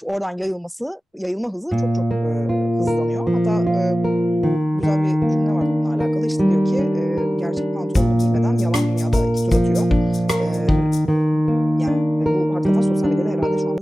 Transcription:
1.71 A#2
2.11 A#3
2.49 F4
2.87 A#4
3.27 F3
3.67 F4
4.04 A#4
4.43 D#3
4.83 D#3
5.22 A#3
5.61 D4
6.00 A#4
6.39 G3
6.79 D4
7.18 A#4
7.57 D4
7.95 A#2, kick, shaker
8.20 shaker
8.35 A#3
8.59 shaker
8.74 D4, cross-stick, shaker
8.98 shaker
9.13 A#4, kick, shaker
9.37 shaker
9.51 F3, kick, shaker
9.75 shaker
9.91 D4, kick
10.14 shaker
10.29 A#4, cross-stick, shaker
10.53 shaker
10.68 D#3, kick
10.93 shaker
11.08 D#3
11.48 A#3
11.87 D4
12.26 A#4
12.65 G3
13.04 D4
13.43 A#4

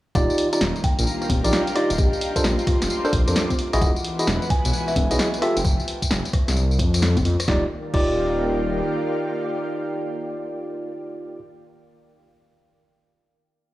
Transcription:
0.15 D#1 D#3 G3 A#3 D4 D#4 F4 G4 D5 F5, kick, tambourine
0.30 tambourine
0.38 A#5, open hi-hat
0.53 D#4 F4 G4 D5 A#5, closed hi-hat, tambourine
0.61 D#1, snare
0.65 F5
0.76 tambourine
0.84 G5, kick, open hi-hat
0.89 G5
0.99 A#1, closed hi-hat, tambourine
1.07 tambourine
1.22 cross-stick, tambourine
1.30 D#1, kick, open hi-hat, high conga
1.44 A#1 D#4 F4 G4 D5, closed hi-hat, tambourine
1.53 snare, tambourine
1.67 closed hi-hat, tambourine
1.76 D#4 F4 G4 D5 D#5, cross-stick, open hi-hat
1.90 D#1, closed hi-hat, tambourine
1.98 A#1 A3 C4 F4 G4, kick, tambourine
2.13 tambourine
2.21 open hi-hat
2.29 C6
2.36 D4 F4 A4 A#4 C5, kick, closed hi-hat, tambourine
2.44 A#1 F4, snare, tambourine
2.59 closed hi-hat, tambourine
2.67 F4, kick, cross-stick, open hi-hat
2.82 F1 D6, snare, closed hi-hat, tambourine
2.90 tambourine
3.05 D4 A4 A#4 C5, tambourine
3.13 A#1, kick, open hi-hat
3.28 F2 D4 A4 A#4 C5, cross-stick, closed hi-hat, tambourine
3.36 snare, tambourine
3.50 kick, closed hi-hat, tambourine, high conga
3.59 open hi-hat
3.73 A#1 E4 F#4 G#4 D#5, cross-stick, closed hi-hat, tambourine
3.82 E1 E3 G#3 B3 E4 F#4 F#5, kick, tambourine
3.96 tambourine
4.01 F#5, open hi-hat
4.09 B4
4.19 E4 F#4 G#4 D#5 B5, closed hi-hat, tambourine
4.27 E1, snare, tambourine
4.42 tambourine
4.48 G#5, kick, open hi-hat
4.65 B1, closed hi-hat, tambourine
4.73 tambourine
4.88 E5, cross-stick, tambourine
4.96 E1, kick, open hi-hat, high conga
5.11 B1 E4 F#4 G#4 D#5, closed hi-hat, tambourine
5.19 snare, tambourine
5.34 closed hi-hat, tambourine
5.42 F4 G4 A4 E5 G5, cross-stick, open hi-hat
5.55 F1 C5 G5 A5, closed hi-hat, tambourine
5.65 F1, kick, tambourine
5.80 tambourine
5.88 open hi-hat
6.02 kick, closed hi-hat, tambourine
6.11 F1, snare, tambourine
6.25 closed hi-hat, tambourine
6.33 kick, cross-stick, open hi-hat
6.48 C2, snare, closed hi-hat, tambourine
6.57 tambourine
6.71 tambourine
6.79 F2, kick, open hi-hat
6.94 cross-stick, closed hi-hat, tambourine
7.02 snare
7.17 F1, kick, closed hi-hat, tambourine, high conga
7.25 F2, open hi-hat
7.40 cross-stick, closed hi-hat, tambourine
7.48 D#1 D#3 A#3 D#4 F4 G4 D5, kick, snare
7.57 A#4
7.64 F5
7.69 G5
7.94 D#1 D#4 F4 G4 D5, kick, crash

